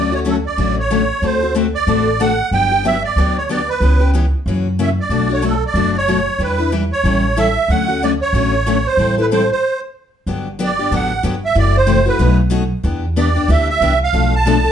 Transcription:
Already playing: D2 D3 F#3 A3 C#4 F#4 D5
0.12 A3 C#4 F#4 C#5
0.25 D3 F#3 A3 C#4 F#4 A4
0.46 D5
0.57 A1 D3 F#3 A3 C#4 F#4
0.79 C#5
0.90 D3 F#3 A3 C#4 F#4
1.22 D2 D3 A3 C4 F#4 A4 C5
1.41 C4 F#4 A4
1.55 D3 A3 C4 F#4 A4
1.74 D5
1.87 A1 D3 A3 C4 F#4 A4
2.20 D3 A3 C4 F#4 A4 F#5
2.51 G1 D3 F#3 B3 D4 G4 G5
2.72 B3 D4 G4
2.84 D3 F#3 B3 D4 G4 E5
3.04 D5
3.16 D2 D3 F#3 B3 D4 G4
3.37 C#5
3.49 D3 F#3 B3 D4 G4 D5
3.69 B4
3.80 C#2 C#3 E3 B3 C#4 G4
4.00 B3 C#4 G4
4.14 C#3 E3 B3 C#4 G4
4.46 F#2 C#3 E3 A#3 C#4 F#4
4.79 C#3 E3 A#3 C#4 F#4 E5
5.00 D5
5.09 B1 B2 F#3 A3 D4 F#4
5.29 A3 D4 F#4 C#5
5.42 B2 F#3 A3 D4 F#4
5.46 A4
5.66 D5
5.74 F#1 B2 F#3 A3 D4 F#4
5.97 C#5
6.08 B2 F#3 A3 D4 F#4
6.39 E2 E3 G3 D4 E4 B4
6.43 B4
6.58 D4 E4 B4
6.72 E3 G3 D4 E4 B4
6.92 C#5
7.04 A1 E3 G3 C#4 E4 A4
7.37 E3 G3 C#4 E4 A4 E5
7.68 D2 D3 F#3 A3 C#4 F#4 F#5
7.88 A3 C#4 F#4
8.03 D3 F#3 A3 C#4 F#4 D5
8.21 C#5
8.33 A1 D3 F#3 A3 C#4 F#4
8.66 D3 F#3 A3 C#4 F#4
8.86 C5
8.97 A1 E3 G3 C4 E4 A4
9.18 C4 E4 A4 B4
9.31 E3 G3 C4 E4 A4 C5
9.52 C5
10.26 G1 D3 F#3 B3 D4 G4
10.59 D3 F#3 B3 D4 G4
10.64 D5
10.79 B3 D4 G4
10.91 A1 D3 F#3 B3 D4 G4 F#5
11.23 G1 D3 F#3 B3 D4 G4
11.45 E5
11.55 F#1 C3 E3 A3 E4 F#4 D5
11.77 C5
11.87 C3 E3 A3 E4 F#4
12.06 A3 E4 F#4 B4
12.19 B1 B2 F#3 A3 D#4 F#4
12.50 B2 F#3 A3 D#4 F#4
12.83 E2 E3 B3 D4 G4
13.16 E3 B3 D4 G4 D5
13.35 B3 D4 G4
13.48 D2 E3 B3 D4 G4 E5
13.70 E5
13.81 C2 E3 B3 D4 G4
14.03 F5
14.13 B1 B2 F3 A3 D4 A4
14.35 A5
14.46 B2 F3 A3 D4 A4
14.64 A3 D4 A4

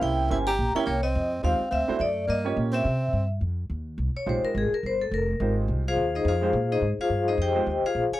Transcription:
Already playing: A#3 C#4 E4 G4 C5
0.01 C2 E4 G5
0.30 G1 A#3 C#4 E4 G4 C5 G#5
0.47 G4 A#5
0.59 A#1
0.75 A#3 C#4 E4 G4 C#5 G5, muted upright bass stroke
0.86 C2 A#3 C#5
1.03 C4 D#5
1.15 F2
1.43 D#2 G#3 C4 D#4 F4 G4 C5 F5
1.60 muted upright bass stroke
1.71 D2 C4 E5
1.88 A3 D4 E4 F#4 C5, muted upright bass stroke
1.99 F#2 A3 D5
2.27 G2 A#3 D#5
2.44 A#3 C#4 F4 G4 C#5
2.57 A#2
2.72 C4 E5
2.85 C3
3.13 G2
3.41 F2
3.70 D#2
3.98 C2
4.15 C#5, muted upright bass stroke
4.26 A#1 G#3 D#4 F4 G4 C5
4.43 A#4, muted upright bass stroke
4.55 G#1 G#4
4.71 A#4, muted upright bass stroke
4.83 G1 C5
5.01 A4
5.11 F1 A#4
5.40 G#1 G#3 D#4 F4 G4 C5
5.68 C2
5.88 F4 G#4 C5 F5
5.96 D#2
6.15 D#4 G#4 C5 D#5
6.25 F2 F4 G#4 C5 F5
6.41 G#3 D#4 F4 G4 C5
6.53 A#2
6.72 D#4 G#4 C5 D#5
6.82 G#2
6.98 F4 G#4 C5 F5, muted upright bass stroke
7.09 G2
7.28 D#4 G#4 C5 D#5
7.38 F2
7.42 G4 C5 D#5 G5
7.55 G#3 D#4 F4 G4 C5
7.66 D#2
7.83 F4 G#4 C5 F5, muted upright bass stroke
7.95 A#1
8.12 G#4 C#5 F5 G#5, muted upright bass stroke

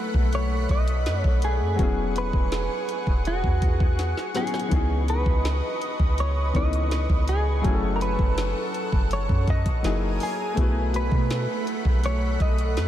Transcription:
Already playing: F#3 A3 B3 E4 B4 F#5 B5
0.14 B1, kick
0.33 C#5, closed hi-hat
0.69 B1 D#5, kick, closed hi-hat
0.88 closed hi-hat
1.06 F#2, snare, closed hi-hat
1.22 B1 C#5, kick
1.42 G#4, closed hi-hat
1.61 F#2
1.76 E1 F#3 B3 C#4 C#6, kick, closed hi-hat
1.80 E4 G#4 F#5
2.16 B4, closed hi-hat
2.33 E1, kick
2.52 G#4, snare, closed hi-hat
2.89 closed hi-hat
3.07 E1, kick
3.25 F#4, closed hi-hat
3.44 E2, kick
3.62 kick, closed hi-hat
3.80 kick
3.99 snare, closed hi-hat
4.17 snare
4.34 F#3 B3 C#4 E4 G#4, snare, closed hi-hat, open hi-hat
4.47 closed hi-hat
4.54 snare
4.59 closed hi-hat
4.68 C#2 E3 B3 C#4 B4 D#5, kick, closed hi-hat
4.74 D#4 G#4
5.08 B4, closed hi-hat
5.26 C#2, kick
5.45 snare, closed hi-hat
5.82 closed hi-hat
6.00 C#2, kick
6.18 C#5, closed hi-hat
6.53 C#2 E3 B3 C#4 D#4 A4 D#5, kick, closed hi-hat
6.63 B4
6.73 closed hi-hat
6.91 snare, closed hi-hat
7.10 C#2, kick
7.28 G#4, closed hi-hat
7.61 F#1 F#3 A3 C#4 A4 F#5, kick, closed hi-hat
7.67 E4 G#4
7.75 A4
7.96 A#4
8.01 B4, closed hi-hat
8.19 F#1, kick
8.38 snare, closed hi-hat
8.74 closed hi-hat
8.92 F#1, kick
9.11 C#5, closed hi-hat
9.29 F#2, kick
9.47 D#5, kick, closed hi-hat
9.66 A1, kick, closed hi-hat
9.83 F#1 F#3 A#3 D#4 E4 G#4 A#4 G#5 D#6, snare, closed hi-hat
10.20 G#4, open hi-hat
10.54 B1 A3 B3 E4 F#5 B5, kick, closed hi-hat
10.60 F#4 B4
10.93 F#4 B4, closed hi-hat
11.12 B2, kick
11.17 A3
11.30 snare, closed hi-hat
11.67 closed hi-hat
11.85 B1, kick
12.04 C#5, closed hi-hat
12.40 B1 D#5, kick, closed hi-hat
12.59 closed hi-hat
12.76 F#2, snare, closed hi-hat

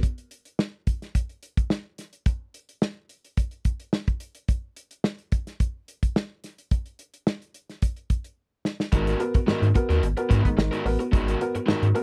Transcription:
0.03 kick, closed hi-hat
0.18 closed hi-hat
0.31 closed hi-hat
0.45 closed hi-hat
0.59 snare
0.87 kick, closed hi-hat
1.02 snare, closed hi-hat
1.15 kick, closed hi-hat
1.29 closed hi-hat
1.43 closed hi-hat
1.57 kick, closed hi-hat
1.70 snare
1.98 snare, closed hi-hat
2.13 closed hi-hat
2.26 kick, closed hi-hat
2.54 closed hi-hat
2.69 closed hi-hat
2.82 snare
3.09 closed hi-hat
3.25 closed hi-hat
3.37 kick, closed hi-hat
3.51 closed hi-hat
3.65 kick, closed hi-hat
3.80 closed hi-hat
3.93 snare
4.07 kick, closed hi-hat
4.20 closed hi-hat
4.35 closed hi-hat
4.48 kick, closed hi-hat
4.76 closed hi-hat
4.91 closed hi-hat
5.04 snare
5.18 closed hi-hat
5.32 kick, closed hi-hat
5.47 snare, closed hi-hat
5.60 kick, closed hi-hat
5.88 closed hi-hat
6.03 kick, closed hi-hat
6.16 snare
6.44 snare, closed hi-hat
6.58 closed hi-hat
6.71 kick, closed hi-hat
6.86 closed hi-hat
6.99 closed hi-hat
7.14 closed hi-hat
7.27 snare
7.42 closed hi-hat
7.54 closed hi-hat
7.70 snare, closed hi-hat
7.82 kick, closed hi-hat
7.96 closed hi-hat
8.10 kick, closed hi-hat
8.24 closed hi-hat
8.65 snare
8.80 snare
8.92 G#1 G#2 D#3 B3 F#4 A#4, kick, closed hi-hat
9.07 F#4 A#4, closed hi-hat
9.20 B3 F#4 A#4, closed hi-hat
9.34 G#2, muted overdriven electric guitar stroke, kick, closed hi-hat
9.47 G#2 D#3 B3 F#4 A#4, snare
9.62 G#2, closed hi-hat
9.75 B3 F#4 A#4, muted overdriven electric guitar stroke, kick, closed hi-hat
9.89 D#2 B3 F#4 A#4, snare, closed hi-hat
10.03 G#1, closed hi-hat
10.17 B3 F#4 A#4, muted overdriven electric guitar stroke, closed hi-hat
10.29 G#2 B3 F#4 A#4, kick, closed hi-hat
10.43 G#2 D#3, muted overdriven electric guitar stroke, kick, closed hi-hat
10.57 G#1 G#2 D#3, muted overdriven electric guitar stroke, snare
10.71 B3 F#4 A#4, closed hi-hat
10.85 A1 B3 F#4 A#4, muted overdriven electric guitar stroke, snare, open hi-hat
10.99 F#4 A#4, muted overdriven electric guitar stroke, closed hi-hat
11.12 G#1 G#2 D#3 B3 F#4 A#4, kick, closed hi-hat
11.28 F#4 A#4, closed hi-hat
11.41 B3 F#4 A#4, closed hi-hat
11.55 G#2, muted overdriven electric guitar stroke, closed hi-hat
11.66 G#2 D#3 B3 F#4 A#4, snare
11.83 G#2, closed hi-hat
11.94 B3 F#4 A#4, muted overdriven electric guitar stroke, closed hi-hat

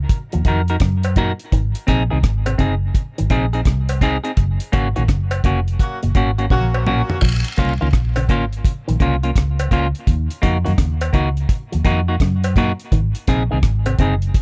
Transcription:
0.09 kick, closed hi-hat
0.32 D#2 F3, closed hi-hat
0.45 F2 D#3 D#4 F#4 A#4, kick, closed hi-hat
0.68 D#4 F#4 A#4, closed hi-hat
0.80 F#2 C#3, kick, cross-stick, closed hi-hat
1.03 closed hi-hat, cowbell
1.16 A#2 D#4 F#4 A#4, kick, closed hi-hat
1.39 closed hi-hat
1.52 G#1 D#3, kick, closed hi-hat
1.75 closed hi-hat
1.87 A#1 C3 C4 D#4 G#4, kick, cross-stick, closed hi-hat
2.10 C2 D#3 C4 D#4 G#4
2.23 G#1, kick, cross-stick, closed hi-hat
2.46 C3, closed hi-hat, cowbell
2.58 F#1 C3 C4 D#4 G#4, kick, closed hi-hat
2.95 kick, closed hi-hat
3.18 G#1 D#3, closed hi-hat
3.30 A#1 C3 C4 D#4 G#4, kick, closed hi-hat
3.53 C4 D#4 G#4, closed hi-hat
3.65 C2, kick, cross-stick, closed hi-hat
3.89 closed hi-hat, cowbell
4.01 C4 D#4 G#4, kick, closed hi-hat
4.24 C4 D#4 G#4, closed hi-hat
4.37 F#1, kick, closed hi-hat
4.60 closed hi-hat
4.72 G#1 C#3 A#3 C#4 F#4, kick, closed hi-hat
4.96 A#1 D#3 A#3 C#4 F#4, closed hi-hat
5.08 F#1 C#3, kick, cross-stick, closed hi-hat
5.31 closed hi-hat, cowbell
5.44 F1 C#3 A#3 C#4 F#4, kick, closed hi-hat
5.68 closed hi-hat
5.79 F#3 A#3 C#4 F#4, kick, closed hi-hat
6.03 F#1 A#2, closed hi-hat
6.15 G#1 A#2 A#3 C#4 F#4, kick, closed hi-hat
6.38 A#3 C#4 F#4, closed hi-hat
6.50 A#1 C#3 F#3 A#3 C#4 F#4, kick, high tom
6.74 cowbell
6.87 A#2 A#3 C#4 F#4, mid tom
7.10 floor tom
7.21 A#1 F3, kick, crash, vibraslap
7.45 closed hi-hat
7.57 C2 C#3 A#3 C#4 F4, kick, cross-stick, closed hi-hat
7.81 C#2 D#3 A#3 C#4 F4
7.93 A#1, kick, cross-stick, closed hi-hat
8.16 C#3, closed hi-hat, cowbell
8.29 G#1 C#3 A#3 C#4 F4, kick, closed hi-hat
8.53 closed hi-hat
8.65 kick, closed hi-hat
8.88 A#1 D#3, closed hi-hat
9.00 C2 C#3 A#3 C#4 F4, kick, closed hi-hat
9.23 A#3 C#4 F4, closed hi-hat
9.36 C#2, kick, cross-stick, closed hi-hat
9.59 closed hi-hat, cowbell
9.71 C#2 A#3 C#4 F4, kick, closed hi-hat
9.95 closed hi-hat
10.07 D#2, kick, closed hi-hat
10.30 closed hi-hat
10.42 F2 C#3 A#3 D#4 F#4, kick, closed hi-hat
10.65 F#2 D#3 A#3 D#4 F#4, closed hi-hat
10.78 D#2 C#3, kick, cross-stick, closed hi-hat
11.01 closed hi-hat, cowbell
11.13 C#2 D#3 A#3 D#4 F#4, kick, closed hi-hat
11.37 closed hi-hat
11.49 kick, closed hi-hat
11.72 D#2 F3, closed hi-hat
11.85 F2 D#3 A#3 D#4 F#4, kick, closed hi-hat
12.08 A#3 D#4 F#4
12.20 F#2 C#3, kick, cross-stick, closed hi-hat
12.44 closed hi-hat, cowbell
12.56 A#2 A#3 D#4 F#4, kick, closed hi-hat
12.80 closed hi-hat
12.92 G#1 D#3, kick, closed hi-hat
13.15 closed hi-hat
13.27 A#1 C3 C4 D#4 G#4, kick, cross-stick, closed hi-hat
13.51 C2 D#3 C4 D#4 G#4
13.63 G#1, kick, cross-stick, closed hi-hat
13.86 C3, closed hi-hat, cowbell
13.99 F#1 C3 C4 D#4 G#4, kick, closed hi-hat
14.22 closed hi-hat
14.34 kick, closed hi-hat

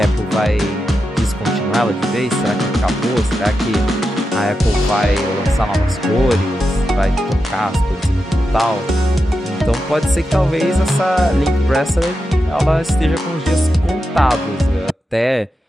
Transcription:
Already playing: C#3 F#3 G#3 C#4 F#4 A#4
0.03 C#3, kick, snare, closed hi-hat
0.17 F#3, closed hi-hat
0.32 C#3, snare, closed hi-hat
0.46 G#3, kick
0.60 C#3, snare, clap, closed hi-hat
0.75 C#4
0.89 C#3, kick, snare, closed hi-hat
1.03 F#4
1.17 kick, snare, closed hi-hat
1.32 F#3
1.46 C#3 G#3 C#4 F#4, snare, closed hi-hat
1.60 G#3
1.74 C#3, snare, clap, closed hi-hat
1.89 C#4
2.03 C#3 G#3 A#3 C#4 F#4, snare, open hi-hat
2.17 F#4
2.31 C#3 G#3 C#4 F#4, snare, closed hi-hat
2.46 F#3, snare
2.60 C#3, snare, closed hi-hat
2.74 G#3, kick, snare
2.89 C#3, snare, clap, closed hi-hat
3.03 C#4, snare
3.17 C#3, kick, snare, closed hi-hat
3.32 F#4, snare
3.46 kick, snare, closed hi-hat
3.60 F#3, snare
3.74 C#3 G#3 C#4 F#4, kick, snare, closed hi-hat
3.89 G#3, snare
4.03 C#3 G#5, snare, clap, closed hi-hat
4.17 C#4, snare
4.31 F#3 A#3 C#4 F#4 F#5, open hi-hat
4.46 F#5
4.60 F#1 C#3 F#3 A#3 C#4 F#4 A#4, kick, closed hi-hat, crash, downlifter
4.74 F#4 F#5, closed hi-hat
4.89 closed hi-hat
5.03 F#1 D#4 D#5, kick
5.17 C#4 C#5, clap, closed hi-hat
5.46 F#1 C#4 C#5, kick, closed hi-hat
5.74 F#2 D#4 D#5, kick, clap, closed hi-hat
6.03 F#3 A#3 C#4 F#4 C#5, closed hi-hat
6.17 F#1
6.32 F#2, clap, closed hi-hat
6.60 F#1 F#3 A#3 C#4 G#4, open hi-hat
6.75 F1
6.89 F#1 F#3 A#3 C#4 D#4 F#4 F#5, closed hi-hat
7.03 closed hi-hat
7.17 G#4 G#5, closed hi-hat
7.32 G#1, kick
7.46 clap, closed hi-hat
7.74 F#1 A#4 A#5, kick, closed hi-hat
8.03 F#2, kick, clap, closed hi-hat
8.32 F#3 A#3 C#4 F4, kick, closed hi-hat
8.46 F#1
8.60 clap, closed hi-hat
8.89 C#2 F#3 G#3 C#4 F#4, open hi-hat
9.17 kick, closed hi-hat
9.32 F#4 F#5, closed hi-hat
9.46 closed hi-hat
9.60 C#2 D#4 D#5, kick
9.74 C#4 C#5, clap, closed hi-hat
10.03 C#2 C#4 C#5, kick, closed hi-hat
10.32 C#3 D#4 D#5, kick, clap, closed hi-hat
10.60 F#3 G#3 C#4 F#4 C#5, closed hi-hat
10.75 C#2
10.89 C#3, clap, closed hi-hat
11.17 C#2 F#3 G#3 A#3 C#4 F#4, open hi-hat
11.32 C2
11.46 C#2 F#3 G#3 C#4 F#4 F#5, closed hi-hat
11.75 G#4 G#5, closed hi-hat
11.89 C#2, kick
12.03 clap, closed hi-hat
12.31 D#2 F#4 F#5, kick, closed hi-hat
12.60 C#3 F#4 F#5, kick, clap, closed hi-hat
12.89 F#3 G#3 C#4 F#4, kick, closed hi-hat
13.03 C#2 C#4 C#5
13.17 clap, closed hi-hat
13.46 D#2 C#3 F#3 A#3 C#4 D#4 D#5, open hi-hat
13.74 kick, closed hi-hat
13.89 F#4 F#5, closed hi-hat
14.03 closed hi-hat
14.18 D#2 D#4 D#5, kick
14.31 C#4 C#5, clap, closed hi-hat
14.60 D#2 C#4 C#5, kick, closed hi-hat

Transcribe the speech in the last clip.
a Apple vai descontinuar ela de vez? Será que acabou? Será que a Apple vai lançar novas cores? Vai trocar as cores ali do metal? Então, pode ser que talvez essa Link Bracelet ela esteja com os dias contados, até